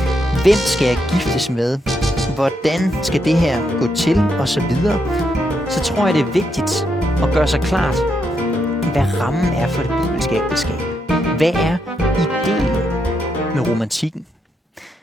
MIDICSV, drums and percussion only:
0, 0, Header, 1, 2, 480
1, 0, Start_track
1, 0, Key_signature, -3, "minor"
1, 0, Tempo, 302115
1, 89, Time_signature, 4, 2, 24, 8
1, 21900, End_track
2, 0, Start_track
2, 0, Title_t, "Drums"
2, 87, Note_on_c, 9, 68, 102
2, 96, Note_on_c, 9, 56, 112
2, 96, Note_on_c, 9, 75, 62
2, 245, Note_off_c, 9, 68, 0
2, 255, Note_off_c, 9, 56, 0
2, 255, Note_off_c, 9, 75, 0
2, 320, Note_on_c, 9, 68, 79
2, 324, Note_on_c, 9, 63, 35
2, 478, Note_off_c, 9, 68, 0
2, 483, Note_off_c, 9, 63, 0
2, 561, Note_on_c, 9, 63, 100
2, 566, Note_on_c, 9, 66, 55
2, 573, Note_on_c, 9, 56, 64
2, 720, Note_off_c, 9, 63, 0
2, 725, Note_off_c, 9, 66, 0
2, 732, Note_off_c, 9, 56, 0
2, 804, Note_on_c, 9, 68, 100
2, 805, Note_on_c, 9, 63, 37
2, 805, Note_on_c, 9, 64, 77
2, 816, Note_on_c, 9, 75, 72
2, 962, Note_off_c, 9, 68, 0
2, 964, Note_off_c, 9, 63, 0
2, 964, Note_off_c, 9, 64, 0
2, 975, Note_off_c, 9, 75, 0
2, 1042, Note_on_c, 9, 56, 114
2, 1044, Note_on_c, 9, 63, 38
2, 1044, Note_on_c, 9, 64, 78
2, 1201, Note_off_c, 9, 56, 0
2, 1203, Note_off_c, 9, 63, 0
2, 1203, Note_off_c, 9, 64, 0
2, 1275, Note_on_c, 9, 63, 35
2, 1287, Note_on_c, 9, 68, 71
2, 1434, Note_off_c, 9, 63, 0
2, 1445, Note_off_c, 9, 68, 0
2, 1512, Note_on_c, 9, 63, 36
2, 1530, Note_on_c, 9, 66, 89
2, 1530, Note_on_c, 9, 68, 92
2, 1537, Note_on_c, 9, 56, 77
2, 1671, Note_off_c, 9, 63, 0
2, 1689, Note_off_c, 9, 66, 0
2, 1689, Note_off_c, 9, 68, 0
2, 1696, Note_off_c, 9, 56, 0
2, 1753, Note_on_c, 9, 56, 70
2, 1755, Note_on_c, 9, 63, 37
2, 1768, Note_on_c, 9, 68, 108
2, 1776, Note_on_c, 9, 75, 63
2, 1912, Note_off_c, 9, 56, 0
2, 1914, Note_off_c, 9, 63, 0
2, 1927, Note_off_c, 9, 68, 0
2, 1935, Note_off_c, 9, 75, 0
2, 1998, Note_on_c, 9, 64, 90
2, 2003, Note_on_c, 9, 56, 93
2, 2007, Note_on_c, 9, 65, 105
2, 2024, Note_on_c, 9, 75, 98
2, 2157, Note_off_c, 9, 64, 0
2, 2162, Note_off_c, 9, 56, 0
2, 2166, Note_off_c, 9, 65, 0
2, 2183, Note_off_c, 9, 75, 0
2, 2957, Note_on_c, 9, 64, 99
2, 2961, Note_on_c, 9, 75, 100
2, 2967, Note_on_c, 9, 65, 96
2, 2975, Note_on_c, 9, 56, 92
2, 3116, Note_off_c, 9, 64, 0
2, 3120, Note_off_c, 9, 75, 0
2, 3126, Note_off_c, 9, 65, 0
2, 3134, Note_off_c, 9, 56, 0
2, 3199, Note_on_c, 9, 64, 96
2, 3205, Note_on_c, 9, 65, 99
2, 3209, Note_on_c, 9, 75, 104
2, 3216, Note_on_c, 9, 56, 95
2, 3358, Note_off_c, 9, 64, 0
2, 3363, Note_off_c, 9, 65, 0
2, 3368, Note_off_c, 9, 75, 0
2, 3375, Note_off_c, 9, 56, 0
2, 3441, Note_on_c, 9, 64, 104
2, 3443, Note_on_c, 9, 65, 92
2, 3448, Note_on_c, 9, 75, 94
2, 3453, Note_on_c, 9, 56, 108
2, 3600, Note_off_c, 9, 64, 0
2, 3602, Note_off_c, 9, 65, 0
2, 3607, Note_off_c, 9, 75, 0
2, 3611, Note_off_c, 9, 56, 0
2, 3918, Note_on_c, 9, 68, 97
2, 3921, Note_on_c, 9, 63, 30
2, 3929, Note_on_c, 9, 75, 65
2, 3937, Note_on_c, 9, 56, 106
2, 4077, Note_off_c, 9, 68, 0
2, 4079, Note_off_c, 9, 63, 0
2, 4088, Note_off_c, 9, 75, 0
2, 4095, Note_off_c, 9, 56, 0
2, 4162, Note_on_c, 9, 68, 77
2, 4171, Note_on_c, 9, 63, 37
2, 4321, Note_off_c, 9, 68, 0
2, 4329, Note_off_c, 9, 63, 0
2, 4405, Note_on_c, 9, 56, 66
2, 4410, Note_on_c, 9, 63, 96
2, 4413, Note_on_c, 9, 66, 55
2, 4564, Note_off_c, 9, 56, 0
2, 4569, Note_off_c, 9, 63, 0
2, 4572, Note_off_c, 9, 66, 0
2, 4649, Note_on_c, 9, 63, 33
2, 4649, Note_on_c, 9, 64, 77
2, 4656, Note_on_c, 9, 68, 112
2, 4656, Note_on_c, 9, 75, 66
2, 4807, Note_off_c, 9, 63, 0
2, 4807, Note_off_c, 9, 64, 0
2, 4815, Note_off_c, 9, 68, 0
2, 4815, Note_off_c, 9, 75, 0
2, 4892, Note_on_c, 9, 63, 36
2, 4892, Note_on_c, 9, 64, 80
2, 4900, Note_on_c, 9, 56, 116
2, 5051, Note_off_c, 9, 63, 0
2, 5051, Note_off_c, 9, 64, 0
2, 5058, Note_off_c, 9, 56, 0
2, 5130, Note_on_c, 9, 68, 70
2, 5138, Note_on_c, 9, 63, 36
2, 5288, Note_off_c, 9, 68, 0
2, 5297, Note_off_c, 9, 63, 0
2, 5376, Note_on_c, 9, 63, 34
2, 5377, Note_on_c, 9, 66, 76
2, 5377, Note_on_c, 9, 68, 90
2, 5387, Note_on_c, 9, 56, 74
2, 5535, Note_off_c, 9, 63, 0
2, 5536, Note_off_c, 9, 66, 0
2, 5536, Note_off_c, 9, 68, 0
2, 5546, Note_off_c, 9, 56, 0
2, 5606, Note_on_c, 9, 63, 32
2, 5614, Note_on_c, 9, 68, 107
2, 5626, Note_on_c, 9, 75, 66
2, 5635, Note_on_c, 9, 56, 74
2, 5765, Note_off_c, 9, 63, 0
2, 5773, Note_off_c, 9, 68, 0
2, 5785, Note_off_c, 9, 75, 0
2, 5794, Note_off_c, 9, 56, 0
2, 5853, Note_on_c, 9, 63, 34
2, 5863, Note_on_c, 9, 56, 97
2, 6012, Note_off_c, 9, 63, 0
2, 6022, Note_off_c, 9, 56, 0
2, 6101, Note_on_c, 9, 63, 36
2, 6101, Note_on_c, 9, 68, 81
2, 6260, Note_off_c, 9, 63, 0
2, 6260, Note_off_c, 9, 68, 0
2, 6339, Note_on_c, 9, 63, 94
2, 6342, Note_on_c, 9, 66, 62
2, 6342, Note_on_c, 9, 68, 91
2, 6354, Note_on_c, 9, 75, 60
2, 6356, Note_on_c, 9, 56, 69
2, 6498, Note_off_c, 9, 63, 0
2, 6501, Note_off_c, 9, 66, 0
2, 6501, Note_off_c, 9, 68, 0
2, 6513, Note_off_c, 9, 75, 0
2, 6514, Note_off_c, 9, 56, 0
2, 6577, Note_on_c, 9, 63, 35
2, 6736, Note_off_c, 9, 63, 0
2, 6823, Note_on_c, 9, 56, 103
2, 6823, Note_on_c, 9, 63, 33
2, 6837, Note_on_c, 9, 68, 75
2, 6982, Note_off_c, 9, 56, 0
2, 6982, Note_off_c, 9, 63, 0
2, 6996, Note_off_c, 9, 68, 0
2, 7073, Note_on_c, 9, 63, 36
2, 7231, Note_off_c, 9, 63, 0
2, 7302, Note_on_c, 9, 66, 85
2, 7302, Note_on_c, 9, 68, 113
2, 7304, Note_on_c, 9, 63, 98
2, 7309, Note_on_c, 9, 56, 72
2, 7311, Note_on_c, 9, 75, 67
2, 7461, Note_off_c, 9, 66, 0
2, 7461, Note_off_c, 9, 68, 0
2, 7463, Note_off_c, 9, 63, 0
2, 7468, Note_off_c, 9, 56, 0
2, 7470, Note_off_c, 9, 75, 0
2, 7541, Note_on_c, 9, 63, 87
2, 7544, Note_on_c, 9, 56, 68
2, 7546, Note_on_c, 9, 68, 69
2, 7700, Note_off_c, 9, 63, 0
2, 7703, Note_off_c, 9, 56, 0
2, 7704, Note_off_c, 9, 68, 0
2, 7776, Note_on_c, 9, 68, 109
2, 7781, Note_on_c, 9, 75, 67
2, 7794, Note_on_c, 9, 56, 112
2, 7935, Note_off_c, 9, 68, 0
2, 7939, Note_off_c, 9, 75, 0
2, 7953, Note_off_c, 9, 56, 0
2, 8024, Note_on_c, 9, 68, 88
2, 8029, Note_on_c, 9, 63, 37
2, 8183, Note_off_c, 9, 68, 0
2, 8188, Note_off_c, 9, 63, 0
2, 8250, Note_on_c, 9, 63, 93
2, 8256, Note_on_c, 9, 66, 59
2, 8259, Note_on_c, 9, 56, 66
2, 8409, Note_off_c, 9, 63, 0
2, 8415, Note_off_c, 9, 66, 0
2, 8417, Note_off_c, 9, 56, 0
2, 8498, Note_on_c, 9, 63, 35
2, 8498, Note_on_c, 9, 64, 74
2, 8500, Note_on_c, 9, 68, 109
2, 8500, Note_on_c, 9, 75, 68
2, 8657, Note_off_c, 9, 63, 0
2, 8657, Note_off_c, 9, 64, 0
2, 8659, Note_off_c, 9, 68, 0
2, 8659, Note_off_c, 9, 75, 0
2, 8742, Note_on_c, 9, 63, 33
2, 8742, Note_on_c, 9, 64, 73
2, 8749, Note_on_c, 9, 56, 102
2, 8901, Note_off_c, 9, 63, 0
2, 8901, Note_off_c, 9, 64, 0
2, 8908, Note_off_c, 9, 56, 0
2, 8979, Note_on_c, 9, 63, 36
2, 8994, Note_on_c, 9, 68, 74
2, 9138, Note_off_c, 9, 63, 0
2, 9153, Note_off_c, 9, 68, 0
2, 9214, Note_on_c, 9, 63, 40
2, 9219, Note_on_c, 9, 56, 78
2, 9221, Note_on_c, 9, 66, 87
2, 9221, Note_on_c, 9, 68, 81
2, 9373, Note_off_c, 9, 63, 0
2, 9378, Note_off_c, 9, 56, 0
2, 9380, Note_off_c, 9, 66, 0
2, 9380, Note_off_c, 9, 68, 0
2, 9451, Note_on_c, 9, 75, 66
2, 9457, Note_on_c, 9, 63, 36
2, 9464, Note_on_c, 9, 68, 101
2, 9466, Note_on_c, 9, 56, 73
2, 9610, Note_off_c, 9, 75, 0
2, 9616, Note_off_c, 9, 63, 0
2, 9623, Note_off_c, 9, 68, 0
2, 9625, Note_off_c, 9, 56, 0
2, 9700, Note_on_c, 9, 56, 100
2, 9705, Note_on_c, 9, 63, 36
2, 9713, Note_on_c, 9, 65, 81
2, 9858, Note_off_c, 9, 56, 0
2, 9864, Note_off_c, 9, 63, 0
2, 9872, Note_off_c, 9, 65, 0
2, 9933, Note_on_c, 9, 63, 36
2, 9955, Note_on_c, 9, 65, 104
2, 9955, Note_on_c, 9, 68, 87
2, 10092, Note_off_c, 9, 63, 0
2, 10114, Note_off_c, 9, 65, 0
2, 10114, Note_off_c, 9, 68, 0
2, 10167, Note_on_c, 9, 63, 85
2, 10179, Note_on_c, 9, 75, 65
2, 10183, Note_on_c, 9, 66, 81
2, 10183, Note_on_c, 9, 68, 94
2, 10193, Note_on_c, 9, 56, 66
2, 10326, Note_off_c, 9, 63, 0
2, 10338, Note_off_c, 9, 75, 0
2, 10342, Note_off_c, 9, 66, 0
2, 10342, Note_off_c, 9, 68, 0
2, 10352, Note_off_c, 9, 56, 0
2, 10421, Note_on_c, 9, 63, 31
2, 10429, Note_on_c, 9, 65, 72
2, 10579, Note_off_c, 9, 63, 0
2, 10587, Note_off_c, 9, 65, 0
2, 10664, Note_on_c, 9, 63, 33
2, 10669, Note_on_c, 9, 66, 81
2, 10669, Note_on_c, 9, 68, 86
2, 10670, Note_on_c, 9, 56, 113
2, 10823, Note_off_c, 9, 63, 0
2, 10828, Note_off_c, 9, 56, 0
2, 10828, Note_off_c, 9, 66, 0
2, 10828, Note_off_c, 9, 68, 0
2, 10902, Note_on_c, 9, 63, 36
2, 10905, Note_on_c, 9, 66, 72
2, 11061, Note_off_c, 9, 63, 0
2, 11064, Note_off_c, 9, 66, 0
2, 11140, Note_on_c, 9, 63, 92
2, 11149, Note_on_c, 9, 66, 73
2, 11149, Note_on_c, 9, 68, 102
2, 11152, Note_on_c, 9, 56, 75
2, 11153, Note_on_c, 9, 75, 70
2, 11299, Note_off_c, 9, 63, 0
2, 11308, Note_off_c, 9, 66, 0
2, 11308, Note_off_c, 9, 68, 0
2, 11311, Note_off_c, 9, 56, 0
2, 11311, Note_off_c, 9, 75, 0
2, 11384, Note_on_c, 9, 63, 82
2, 11388, Note_on_c, 9, 66, 73
2, 11388, Note_on_c, 9, 68, 70
2, 11396, Note_on_c, 9, 56, 75
2, 11543, Note_off_c, 9, 63, 0
2, 11547, Note_off_c, 9, 66, 0
2, 11547, Note_off_c, 9, 68, 0
2, 11555, Note_off_c, 9, 56, 0
2, 11621, Note_on_c, 9, 68, 105
2, 11634, Note_on_c, 9, 56, 109
2, 11644, Note_on_c, 9, 75, 68
2, 11780, Note_off_c, 9, 68, 0
2, 11793, Note_off_c, 9, 56, 0
2, 11803, Note_off_c, 9, 75, 0
2, 11863, Note_on_c, 9, 68, 84
2, 11879, Note_on_c, 9, 63, 37
2, 12022, Note_off_c, 9, 68, 0
2, 12038, Note_off_c, 9, 63, 0
2, 12109, Note_on_c, 9, 63, 99
2, 12111, Note_on_c, 9, 56, 68
2, 12116, Note_on_c, 9, 66, 63
2, 12268, Note_off_c, 9, 63, 0
2, 12270, Note_off_c, 9, 56, 0
2, 12275, Note_off_c, 9, 66, 0
2, 12345, Note_on_c, 9, 63, 34
2, 12345, Note_on_c, 9, 64, 83
2, 12347, Note_on_c, 9, 68, 111
2, 12358, Note_on_c, 9, 75, 72
2, 12504, Note_off_c, 9, 63, 0
2, 12504, Note_off_c, 9, 64, 0
2, 12506, Note_off_c, 9, 68, 0
2, 12517, Note_off_c, 9, 75, 0
2, 12584, Note_on_c, 9, 56, 112
2, 12591, Note_on_c, 9, 63, 36
2, 12591, Note_on_c, 9, 64, 71
2, 12742, Note_off_c, 9, 56, 0
2, 12750, Note_off_c, 9, 63, 0
2, 12750, Note_off_c, 9, 64, 0
2, 12827, Note_on_c, 9, 68, 69
2, 12835, Note_on_c, 9, 63, 38
2, 12986, Note_off_c, 9, 68, 0
2, 12994, Note_off_c, 9, 63, 0
2, 13070, Note_on_c, 9, 66, 89
2, 13070, Note_on_c, 9, 68, 82
2, 13074, Note_on_c, 9, 63, 36
2, 13077, Note_on_c, 9, 56, 72
2, 13229, Note_off_c, 9, 66, 0
2, 13229, Note_off_c, 9, 68, 0
2, 13233, Note_off_c, 9, 63, 0
2, 13235, Note_off_c, 9, 56, 0
2, 13303, Note_on_c, 9, 68, 101
2, 13313, Note_on_c, 9, 75, 73
2, 13318, Note_on_c, 9, 56, 77
2, 13319, Note_on_c, 9, 63, 34
2, 13461, Note_off_c, 9, 68, 0
2, 13472, Note_off_c, 9, 75, 0
2, 13477, Note_off_c, 9, 56, 0
2, 13478, Note_off_c, 9, 63, 0
2, 13550, Note_on_c, 9, 63, 35
2, 13555, Note_on_c, 9, 56, 105
2, 13708, Note_off_c, 9, 63, 0
2, 13714, Note_off_c, 9, 56, 0
2, 13775, Note_on_c, 9, 68, 77
2, 13799, Note_on_c, 9, 63, 36
2, 13933, Note_off_c, 9, 68, 0
2, 13958, Note_off_c, 9, 63, 0
2, 14023, Note_on_c, 9, 63, 98
2, 14024, Note_on_c, 9, 66, 59
2, 14024, Note_on_c, 9, 68, 100
2, 14027, Note_on_c, 9, 56, 68
2, 14032, Note_on_c, 9, 75, 64
2, 14181, Note_off_c, 9, 63, 0
2, 14183, Note_off_c, 9, 66, 0
2, 14183, Note_off_c, 9, 68, 0
2, 14186, Note_off_c, 9, 56, 0
2, 14191, Note_off_c, 9, 75, 0
2, 14262, Note_on_c, 9, 63, 33
2, 14421, Note_off_c, 9, 63, 0
2, 14502, Note_on_c, 9, 63, 34
2, 14508, Note_on_c, 9, 68, 80
2, 14513, Note_on_c, 9, 56, 117
2, 14661, Note_off_c, 9, 63, 0
2, 14667, Note_off_c, 9, 68, 0
2, 14671, Note_off_c, 9, 56, 0
2, 14732, Note_on_c, 9, 63, 34
2, 14891, Note_off_c, 9, 63, 0
2, 14978, Note_on_c, 9, 63, 85
2, 14983, Note_on_c, 9, 66, 82
2, 14983, Note_on_c, 9, 68, 107
2, 14986, Note_on_c, 9, 75, 69
2, 14994, Note_on_c, 9, 56, 71
2, 15137, Note_off_c, 9, 63, 0
2, 15142, Note_off_c, 9, 66, 0
2, 15142, Note_off_c, 9, 68, 0
2, 15145, Note_off_c, 9, 75, 0
2, 15153, Note_off_c, 9, 56, 0
2, 15221, Note_on_c, 9, 63, 82
2, 15227, Note_on_c, 9, 68, 73
2, 15246, Note_on_c, 9, 56, 73
2, 15380, Note_off_c, 9, 63, 0
2, 15386, Note_off_c, 9, 68, 0
2, 15405, Note_off_c, 9, 56, 0
2, 15456, Note_on_c, 9, 63, 35
2, 15467, Note_on_c, 9, 68, 112
2, 15476, Note_on_c, 9, 75, 61
2, 15481, Note_on_c, 9, 56, 110
2, 15615, Note_off_c, 9, 63, 0
2, 15626, Note_off_c, 9, 68, 0
2, 15635, Note_off_c, 9, 75, 0
2, 15640, Note_off_c, 9, 56, 0
2, 15703, Note_on_c, 9, 63, 36
2, 15703, Note_on_c, 9, 68, 86
2, 15862, Note_off_c, 9, 63, 0
2, 15862, Note_off_c, 9, 68, 0
2, 15937, Note_on_c, 9, 63, 97
2, 15941, Note_on_c, 9, 66, 59
2, 15963, Note_on_c, 9, 56, 65
2, 16096, Note_off_c, 9, 63, 0
2, 16100, Note_off_c, 9, 66, 0
2, 16122, Note_off_c, 9, 56, 0
2, 16176, Note_on_c, 9, 68, 105
2, 16186, Note_on_c, 9, 63, 33
2, 16186, Note_on_c, 9, 64, 82
2, 16199, Note_on_c, 9, 75, 69
2, 16335, Note_off_c, 9, 68, 0
2, 16344, Note_off_c, 9, 63, 0
2, 16344, Note_off_c, 9, 64, 0
2, 16358, Note_off_c, 9, 75, 0
2, 16428, Note_on_c, 9, 63, 35
2, 16435, Note_on_c, 9, 56, 112
2, 16587, Note_off_c, 9, 63, 0
2, 16594, Note_off_c, 9, 56, 0
2, 16664, Note_on_c, 9, 68, 76
2, 16667, Note_on_c, 9, 63, 34
2, 16823, Note_off_c, 9, 68, 0
2, 16826, Note_off_c, 9, 63, 0
2, 16898, Note_on_c, 9, 66, 93
2, 16898, Note_on_c, 9, 68, 80
2, 16903, Note_on_c, 9, 63, 40
2, 16908, Note_on_c, 9, 56, 74
2, 17057, Note_off_c, 9, 66, 0
2, 17057, Note_off_c, 9, 68, 0
2, 17062, Note_off_c, 9, 63, 0
2, 17067, Note_off_c, 9, 56, 0
2, 17137, Note_on_c, 9, 68, 110
2, 17140, Note_on_c, 9, 63, 35
2, 17141, Note_on_c, 9, 75, 67
2, 17157, Note_on_c, 9, 56, 74
2, 17296, Note_off_c, 9, 68, 0
2, 17299, Note_off_c, 9, 63, 0
2, 17299, Note_off_c, 9, 75, 0
2, 17316, Note_off_c, 9, 56, 0
2, 17613, Note_on_c, 9, 65, 89
2, 17620, Note_on_c, 9, 63, 113
2, 17623, Note_on_c, 9, 56, 98
2, 17626, Note_on_c, 9, 75, 99
2, 17772, Note_off_c, 9, 65, 0
2, 17779, Note_off_c, 9, 63, 0
2, 17782, Note_off_c, 9, 56, 0
2, 17785, Note_off_c, 9, 75, 0
2, 17850, Note_on_c, 9, 63, 102
2, 17854, Note_on_c, 9, 65, 94
2, 17862, Note_on_c, 9, 75, 101
2, 17870, Note_on_c, 9, 56, 94
2, 18009, Note_off_c, 9, 63, 0
2, 18013, Note_off_c, 9, 65, 0
2, 18020, Note_off_c, 9, 75, 0
2, 18029, Note_off_c, 9, 56, 0
2, 18329, Note_on_c, 9, 63, 101
2, 18343, Note_on_c, 9, 75, 101
2, 18345, Note_on_c, 9, 65, 94
2, 18347, Note_on_c, 9, 56, 99
2, 18488, Note_off_c, 9, 63, 0
2, 18502, Note_off_c, 9, 75, 0
2, 18504, Note_off_c, 9, 65, 0
2, 18506, Note_off_c, 9, 56, 0
2, 19042, Note_on_c, 9, 63, 89
2, 19057, Note_on_c, 9, 65, 99
2, 19060, Note_on_c, 9, 56, 101
2, 19062, Note_on_c, 9, 75, 100
2, 19201, Note_off_c, 9, 63, 0
2, 19216, Note_off_c, 9, 65, 0
2, 19219, Note_off_c, 9, 56, 0
2, 19221, Note_off_c, 9, 75, 0
2, 19287, Note_on_c, 9, 63, 34
2, 19295, Note_on_c, 9, 68, 115
2, 19301, Note_on_c, 9, 56, 108
2, 19312, Note_on_c, 9, 75, 69
2, 19446, Note_off_c, 9, 63, 0
2, 19454, Note_off_c, 9, 68, 0
2, 19460, Note_off_c, 9, 56, 0
2, 19471, Note_off_c, 9, 75, 0
2, 19523, Note_on_c, 9, 63, 38
2, 19542, Note_on_c, 9, 68, 82
2, 19681, Note_off_c, 9, 63, 0
2, 19700, Note_off_c, 9, 68, 0
2, 19758, Note_on_c, 9, 63, 100
2, 19776, Note_on_c, 9, 56, 67
2, 19778, Note_on_c, 9, 66, 61
2, 19917, Note_off_c, 9, 63, 0
2, 19935, Note_off_c, 9, 56, 0
2, 19937, Note_off_c, 9, 66, 0
2, 20008, Note_on_c, 9, 63, 33
2, 20008, Note_on_c, 9, 64, 90
2, 20014, Note_on_c, 9, 68, 100
2, 20024, Note_on_c, 9, 75, 66
2, 20167, Note_off_c, 9, 63, 0
2, 20167, Note_off_c, 9, 64, 0
2, 20173, Note_off_c, 9, 68, 0
2, 20183, Note_off_c, 9, 75, 0
2, 20248, Note_on_c, 9, 56, 106
2, 20248, Note_on_c, 9, 63, 33
2, 20248, Note_on_c, 9, 64, 76
2, 20407, Note_off_c, 9, 56, 0
2, 20407, Note_off_c, 9, 63, 0
2, 20407, Note_off_c, 9, 64, 0
2, 20499, Note_on_c, 9, 63, 39
2, 20500, Note_on_c, 9, 68, 71
2, 20658, Note_off_c, 9, 63, 0
2, 20659, Note_off_c, 9, 68, 0
2, 20729, Note_on_c, 9, 56, 77
2, 20730, Note_on_c, 9, 63, 38
2, 20740, Note_on_c, 9, 66, 83
2, 20740, Note_on_c, 9, 68, 83
2, 20888, Note_off_c, 9, 56, 0
2, 20889, Note_off_c, 9, 63, 0
2, 20899, Note_off_c, 9, 66, 0
2, 20899, Note_off_c, 9, 68, 0
2, 20965, Note_on_c, 9, 63, 36
2, 20968, Note_on_c, 9, 68, 108
2, 20971, Note_on_c, 9, 56, 80
2, 20992, Note_on_c, 9, 75, 63
2, 21124, Note_off_c, 9, 63, 0
2, 21127, Note_off_c, 9, 68, 0
2, 21130, Note_off_c, 9, 56, 0
2, 21150, Note_off_c, 9, 75, 0
2, 21205, Note_on_c, 9, 56, 114
2, 21208, Note_on_c, 9, 63, 35
2, 21364, Note_off_c, 9, 56, 0
2, 21367, Note_off_c, 9, 63, 0
2, 21447, Note_on_c, 9, 63, 36
2, 21453, Note_on_c, 9, 68, 88
2, 21605, Note_off_c, 9, 63, 0
2, 21612, Note_off_c, 9, 68, 0
2, 21682, Note_on_c, 9, 56, 74
2, 21682, Note_on_c, 9, 63, 89
2, 21689, Note_on_c, 9, 66, 60
2, 21689, Note_on_c, 9, 68, 103
2, 21695, Note_on_c, 9, 75, 67
2, 21841, Note_off_c, 9, 56, 0
2, 21841, Note_off_c, 9, 63, 0
2, 21848, Note_off_c, 9, 66, 0
2, 21848, Note_off_c, 9, 68, 0
2, 21854, Note_off_c, 9, 75, 0
2, 21900, End_track
0, 0, End_of_file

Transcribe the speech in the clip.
hvem skal jeg giftes med, hvordan skal det her gå til, og så videre, så tror jeg, det er vigtigt at gøre sig klart, hvad rammen er for det bibelske ægteskab. Hvad er ideen med romantikken?